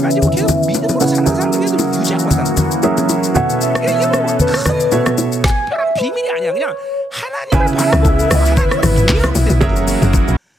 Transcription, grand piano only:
0.00 0.96 C#3 medium
0.00 0.97 C#4 medium
0.00 0.97 E4 medium
0.00 0.97 B4 medium
0.00 0.97 E5 medium
1.00 1.26 C#3 medium
1.00 1.25 C#4 medium
1.00 1.27 E4 medium
1.00 1.27 B4 medium
1.00 1.27 F#5 medium
1.26 2.79 F#3 medium
1.26 2.80 C#4 medium
1.26 2.80 G#4 medium
1.26 2.80 A#4 medium
1.26 2.81 E5 medium
2.83 3.35 F#3 medium
2.83 3.35 C#4 medium
2.83 3.35 G#4 medium
2.83 3.35 A#4 medium
2.83 3.35 E5 medium
3.34 4.88 B2 medium
3.34 4.88 B3 medium
3.34 4.89 A4 medium
3.34 4.89 C#5 medium
3.34 4.89 E5 medium
4.92 5.44 B2 soft
4.92 5.44 B3 soft
4.92 5.44 A4 soft
4.92 5.44 C#5 soft
4.92 5.44 E5 medium
7.52 9.57 C#3 medium
7.52 9.57 C#4 medium
7.52 9.57 E4 medium
7.52 9.58 B4 medium
7.52 9.58 E5 medium
9.60 10.37 F#3 medium
9.60 10.37 C#4 medium
9.60 10.37 G#4 medium
9.60 10.37 A#4 medium
9.60 10.37 E5 medium

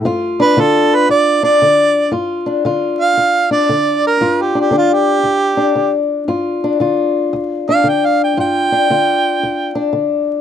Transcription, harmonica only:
0.41 0.61 B4 loud
0.60 0.97 A4 medium
0.95 1.10 B4 loud
1.10 1.44 D5 medium
1.44 2.11 D5 loud
3.01 3.51 F5 medium
3.52 4.02 D5 medium
4.07 4.43 A#4 medium
4.41 4.57 G4 medium
4.61 4.75 G4 medium
4.78 4.95 F4 medium
4.93 5.93 G4 medium
7.70 7.90 F5 medium
7.88 8.07 G5 medium
8.06 8.21 F5 medium
8.23 8.39 G5 medium
8.40 9.91 G5 loud

